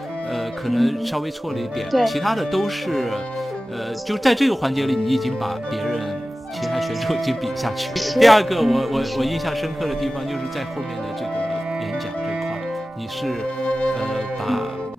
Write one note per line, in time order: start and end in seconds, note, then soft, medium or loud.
0.00 1.47 A3 medium
0.00 1.27 C4 medium
0.00 0.78 D4 medium
0.07 1.00 E3 medium
0.07 3.57 E4 medium
0.07 0.54 E5 medium
0.07 0.50 E5 medium
0.51 0.76 C5 medium
0.51 0.78 C5 medium
0.74 0.99 D5 medium
0.74 0.98 D5 medium
0.79 1.71 D4 medium
0.96 1.08 A4 medium
1.07 1.16 C5 medium
1.14 1.26 A4 soft
1.24 1.33 C5 medium
1.31 1.40 A4 soft
1.38 1.46 C5 soft
1.46 1.69 A2 medium
1.46 4.75 A3 medium
1.46 1.69 A4 medium
1.46 1.70 C5 medium
1.69 1.92 D3 medium
1.69 1.91 D4 medium
1.69 1.85 D5 medium
1.69 1.92 D5 medium
1.86 1.92 E5 medium
1.91 2.90 D3 medium
1.91 2.37 D4 medium
1.91 2.16 D5 medium
1.91 2.31 D5 medium
2.33 2.83 D5 medium
2.33 2.43 E5 medium
2.38 5.63 D4 medium
2.38 2.89 D5 medium
2.82 6.85 C4 medium
2.82 3.53 C5 medium
2.87 3.79 C3 medium
2.87 3.56 C5 medium
3.51 3.75 G4 medium
3.51 3.78 G4 medium
3.55 4.81 G3 medium
3.75 3.85 A4 medium
3.83 3.92 C5 medium
3.90 4.00 A4 medium
3.99 4.09 C5 medium
4.07 4.16 A4 medium
4.15 4.24 C5 medium
4.22 4.32 A4 medium
4.31 4.39 C5 medium
4.37 4.49 A4 medium
4.48 4.54 C5 medium
4.53 4.63 A4 medium
4.62 4.70 C5 medium
4.69 5.09 A4 loud
4.73 5.63 A2 medium
4.73 5.18 A3 medium
4.73 5.59 A4 medium
5.10 5.34 A4 medium
5.18 8.86 A3 medium
5.32 5.58 C5 medium
5.57 5.68 D5 loud
5.62 5.76 D3 medium
5.62 5.78 D4 medium
5.62 5.75 D5 medium
5.67 5.73 C5 medium
5.71 6.19 D5 loud
5.77 6.25 D3 medium
5.77 7.92 D4 medium
5.77 6.24 D5 medium
6.44 6.51 G5 medium
6.44 6.57 G5 medium
6.50 7.40 E3 medium
6.50 6.93 E5 loud
6.54 6.97 E4 medium
6.54 6.98 E5 medium
6.94 10.27 E4 medium
6.94 7.39 E5 loud
6.99 7.41 E5 medium
7.38 7.52 C5 loud
7.44 8.35 C3 medium
7.44 7.58 C4 medium
7.44 7.57 C5 medium
7.52 7.87 C5 loud
7.58 8.40 C4 medium
7.58 8.33 C5 medium
7.85 8.34 D5 loud
7.92 9.33 D4 medium
8.32 8.80 C5 medium
8.32 8.85 C5 medium
8.38 9.00 C3 medium
8.38 9.11 C4 medium
8.80 8.92 A4 medium
8.80 8.96 A4 medium
8.87 13.30 A3 medium
8.91 8.95 G4 medium
8.91 9.06 A4 medium
8.96 9.35 A2 medium
8.96 9.08 A4 medium
9.05 9.32 C5 medium
9.05 9.26 C5 medium
9.11 10.76 C4 medium
9.25 9.31 E5 medium
9.30 10.31 D3 medium
9.30 9.80 D4 medium
9.30 9.77 D5 medium
9.30 9.75 D5 medium
9.75 10.23 D5 medium
9.75 10.28 D5 medium
9.81 10.99 D4 medium
10.24 11.21 E4 medium
10.24 10.65 E5 medium
10.24 10.79 E5 medium
10.29 11.24 E3 medium
10.70 10.72 D5 medium
10.76 12.61 C4 medium
10.76 11.25 C5 medium
10.95 11.14 D5 medium
10.99 11.92 D4 medium
11.13 11.19 G5 medium
11.17 11.64 E5 loud
11.22 12.13 E3 medium
11.22 11.69 E4 medium
11.22 11.67 E5 medium
11.65 11.90 E5 loud
11.70 12.14 E4 medium
11.89 14.95 D4 medium
11.89 12.12 D5 medium
11.89 12.16 D5 medium
12.12 12.81 E3 medium
12.12 14.95 E4 medium
12.12 12.57 E5 loud
12.12 12.63 E5 medium
12.56 12.61 D5 medium
12.60 13.07 C4 medium
12.60 12.84 C5 medium
12.60 12.85 C5 medium
13.05 14.88 C3 medium
13.05 13.14 C4 medium
13.05 14.45 C5 loud
13.05 14.46 C5 medium
13.15 13.22 C4 medium
13.23 13.29 C4 medium
13.30 13.35 C4 medium
13.36 13.43 C4 medium
13.43 13.53 C4 soft
13.53 13.57 C4 medium
13.58 13.65 C4 soft
13.65 13.71 C4 medium
13.71 13.79 C4 soft
13.80 13.88 C4 medium
13.88 13.94 C4 medium
13.94 14.00 C4 medium
14.01 14.08 C4 soft
14.08 14.17 C4 medium
14.17 14.25 C4 soft
14.25 14.32 C4 medium
14.33 14.39 C4 medium
14.40 14.48 C4 medium
14.40 14.91 A4 medium
14.45 14.56 C4 medium
14.45 14.91 A4 medium
14.57 14.63 C4 medium
14.64 14.71 C4 medium
14.72 14.95 C4 medium
14.91 14.95 A2 medium
14.91 14.95 A4 medium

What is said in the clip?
呃，可能稍微错了一点，其他的都是，呃，就在这个环节里，你已经把别人其他选手已经比下去。第二个，我我我印象深刻的地方就是在后面的这个演讲这块儿，你是。呃，把